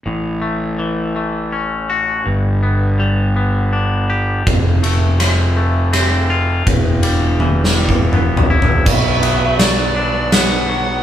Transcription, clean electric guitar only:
\new Staff \with { instrumentName = "Clean electric guitar" } { \time 3/4 \key a \mixolydian \tempo 4 = 82 a,8 a8 e8 a8 cis'8 fis'8 | g,8 b8 g8 b8 d'8 g'8 | f,8 a8 f8 a8 c'8 f'8 | e,8 g8 e8 g8 b8 e'8 |
b,8 b8 fis8 d'8 b8 fis8 | }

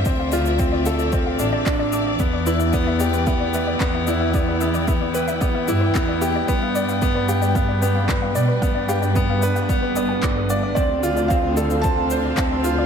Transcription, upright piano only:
\new Staff \with { instrumentName = "Upright piano" } { \time 4/4 \key d \dorian \tempo 4 = 112 c'8 f'8 c'8 a'8 c'8 d'8 d'8 d'8 | b8 e'8 b8 g'8 b8 b'8 b8 e'8 | b8 b8 b8 b'8 b8 e'8 b8 g'8 | b8 d''8 b8 g'8 b8 b8 b8 d''8 |
b8 g'8 b8 b'8 b8 b8 d''8 d''8 | c'8 f'8 c'8 a'8 c'8 c''8 c'8 f'8 | }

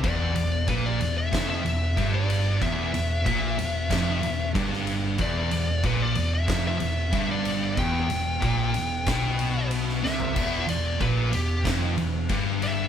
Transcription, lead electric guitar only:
\new Staff \with { instrumentName = "Lead electric guitar" } { \time 4/4 \key e \phrygian \tempo 4 = 93 d''4 b'16 d''8 e''8 e''4 d''8. | e''2. r4 | d''4 b'16 d''8 e''8 e''4 d''8. | g''2. r8 e''8~ |
e''8 d''8 b'8 g'8 r4. e''8 | }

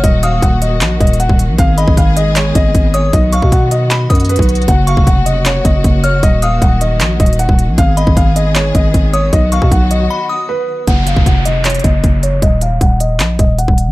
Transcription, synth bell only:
\new Staff \with { instrumentName = "Synth bell" } { \time 4/4 \key ees \minor \tempo 4 = 155 r8 ees'''4. r2 | r8 ces'''2. ees'''8 | r8 des'''4. b''8 dis'''4. | r8 des'''2. f'''8 |
r8 ees'''4. r2 | r8 ces'''2. ees'''8 | r8 des'''4. b''8 dis'''4. | r1 |
r1 | }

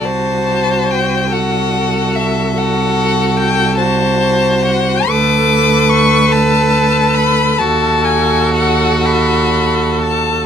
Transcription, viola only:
\new Staff \with { instrumentName = "Viola" } { \time 12/8 \key a \mixolydian \tempo 4. = 47 fis'4. fis'4. fis'4. fis'4. | \key b \dorian a'4. a'4. a'4. a'4. | }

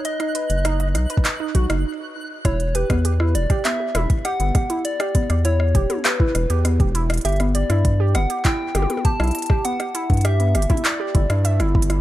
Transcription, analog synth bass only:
\new Staff \with { instrumentName = "Analog synth bass" } { \clef bass \time 4/4 \key e \dorian \tempo 4 = 100 r8. fis,,8. b,,16 r8. b,,16 fis,,16 r4 | e,,8. e,8. e,,16 r8. e,,16 r8 g,,16 r8 | r8. e,8. e,,16 r8. e,,16 e,8 e,,8. | g,,8. g,8. g,,16 r8. g,,16 r8 b,,16 r8 |
r8. g,8. g,,16 r8. g,,16 g,8 g,,8. | }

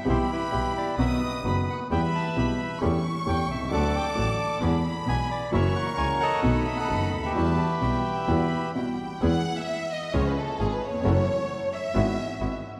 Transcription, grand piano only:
\new Staff \with { instrumentName = "Grand piano" } { \clef bass \time 4/4 \key e \minor \tempo 4 = 132 <b,, b, e g b g'>8 r8 <b,, b, e g b g'>8 r8 <b,, b, dis fis b fis'>8 r8 <fis,, fis, dis fis b fis'>8 r8 | <e, e g b g'>8 r8 <b,, b, e g b g'>8 r8 <e, e a cis' g'>8 r8 <e, e a cis' g'>8 r32 b,,32 c,32 cis,32 | <d, d fis a d' a'>8 r8 <a,, a, fis a d' a'>8 r8 <e, e gis b gis'>8 r8 <b,, b, e gis b gis'>8 r8 | <fis, e fis ais cis' fis'>8 r8 <cis, cis e ais cis' fis'>8 r8 <b,, b, dis a b fis'>8 r8 <fis,, fis, dis a b fis'>8 r32 cis,32 d,32 dis,32 |
<e, e g b fis'>8 r8 <b,, b, e g b fis'>8 r8 <e, e g b fis'>8 r8 <b,, b, e g b fis'>8 r8 | \key e \major <e, e gis b gis'>8 r4. <cis, cis eis gis cis' gis'>8 r8 <gis,, gis,>8 r32 dis,32 e,32 eis,32 | <fis, e fis a cis' fis'>8 r4. <gis,, gis, e gis b fis'>8 r8 <gis,, gis,>8 r8 | }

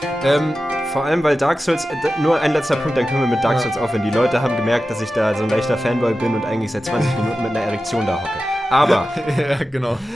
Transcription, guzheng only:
\new Staff \with { instrumentName = "Guzheng" } { \clef bass \time 2/4 \tempo 4 = 88 f16 c'16 f'16 g'16 c''4~ | c''4 r4 | c2 | f2 |
c2 | f2~ | f4 r4 | }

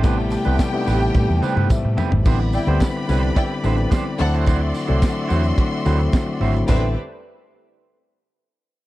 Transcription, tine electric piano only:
\new Staff \with { instrumentName = "Tine electric piano" } { \time 4/4 \key a \dorian \tempo 4 = 108 <c g a b e'>8 r16 <c g a b e'>16 r16 <c g a b dis' e'>4~ <c g a b dis' e'>16 c''8 e''4 | <d g b c' e'>8 r16 <d g b c' e'>8 r16 <d g b c' e'>8. r16 <d g b c' e'>8. r16 <d fis a c' e'>8~ | <d fis a c' e'>8 r16 <d fis a c' d'>8 r16 <d fis a c' e'>8. r16 <d fis a c' e'>8. r16 <d fis a c' e'>16 r16 | <d g b c' e'>8 r2. r8 | }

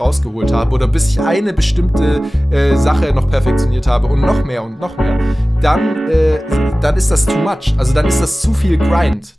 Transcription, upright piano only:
\new Staff \with { instrumentName = "Upright piano" } { \time 4/4 \key cis \minor \tempo 4 = 79 r8 <e' gis' cis''>16 r8 <gis' cis''>16 <e' gis' cis''>16 r8. <e' gis' cis''>16 r8. <e' gis' cis''>16 r16 | r8 <fis' a' cis''>16 r8 <a' cis''>16 <fis' a' cis''>16 r8. <fis' a' cis''>16 r8. <fis' a' cis''>16 r16 | r8 <e' gis' cis''>16 r8 <gis' cis''>16 <e' gis' cis''>16 r8. <e' gis' cis''>16 r8. <e' gis' cis''>16 r16 | }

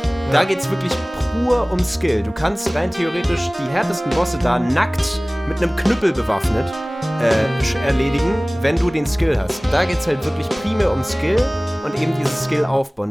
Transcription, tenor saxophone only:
\new Staff \with { instrumentName = "Tenor saxophone" } { \time 11/8 \key f \minor \tempo 4 = 103 bes8 des'8 ees'2~ ees'8 r4. g'8 | aes'16 f'16 ees'16 des'16 ees'16 c'8 r4 r16 aes'8 g'8 f'8 ees'16 c'16 ees'16 g'16 | f'8 ees'16 des'16 ees'8 g'8 f'16 g'16 aes'8 bes'8 r2 | c'4 bes8 c'4 des'8 ees'4 f'8 ees'8. r16 | }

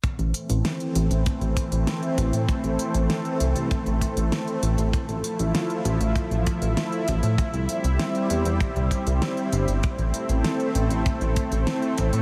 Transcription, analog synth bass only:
\new Staff \with { instrumentName = "Analog synth bass" } { \clef bass \time 4/4 \key a \minor \tempo 4 = 98 r16 a,,16 r16 a,,16 r8 a,,16 a,,16 r16 a,,16 r16 a,,16 r8 a,,16 a,16 | r16 a,,16 r16 a,,16 r8 c,16 c,16 r16 a,,16 r16 a,,16 r8 a,,16 a,,16 | r16 a,,16 r16 a,,16 r8 a,,16 a,,16 r16 a,,16 r16 a,,16 r8 a,,16 a,16 | r16 c,16 r16 c,16 r8 e,16 e,16 r16 c,16 r16 c,16 r8 g,,16 g,,16 |
r16 a,,16 r16 a,,16 r8 a,,16 a,,16 r16 a,,16 r16 a,,16 r8 a,,16 a,16 | }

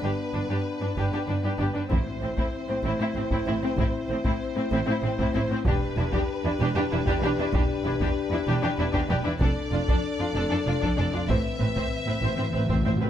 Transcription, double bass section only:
\new Staff \with { instrumentName = "Double bass section" } { \clef bass \time 6/8 \key a \minor \tempo 4. = 64 g,,16 r16 g,,16 r8. g,,16 r16 g,,16 r16 g,,16 r16 | a,,16 r16 a,,16 r8. a,,16 r16 a,,16 r16 a,,16 r16 | a,,16 r16 a,,16 r8. a,,16 r16 a,,16 r16 a,,16 r16 | e,,16 r16 e,,16 r8. e,,16 r16 e,,16 r16 e,,16 r16 |
e,,16 r16 e,,16 r8. e,,16 r16 e,,16 r16 e,,16 r16 | f,,16 r16 f,,16 r8. f,,16 r16 f,,16 r16 f,,16 r16 | a,,16 r16 a,,16 r8. a,,16 r16 a,,16 r16 a,,16 r16 | }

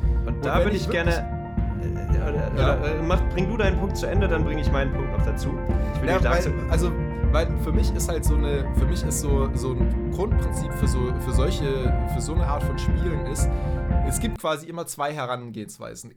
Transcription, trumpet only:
\new Staff \with { instrumentName = "Trumpet" } { \time 4/4 \key f \major \tempo 4 = 117 bes'4 d''4 f''4. r8 | a'8 c''4 d''8 c''8 a'4 r8 | a'8 c''4 d''8 c''8 c''8 d''4 | c''4 bes'4 d''8 a'4 r8 |
bes'8 d''8 c''8 bes'4. r4 | c''8 c''4. d''8 c''8 f''8. r16 | c''8 c''4. d''8 c''8 f''8. r16 | }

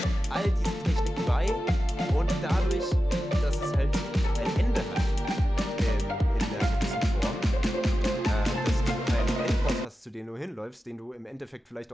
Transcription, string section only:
\new Staff \with { instrumentName = "String section" } { \time 4/4 \key d \minor \tempo 4 = 146 << { <a f' a'>1~ | <a f' a'>1 | <bes g' bes'>1~ | <bes g' bes'>1 |
<a f' c''>1~ | <a f' c''>1 | } \\ { d1~ | d1~ | d1~ | d1 |
c1~ | c1 | } >> }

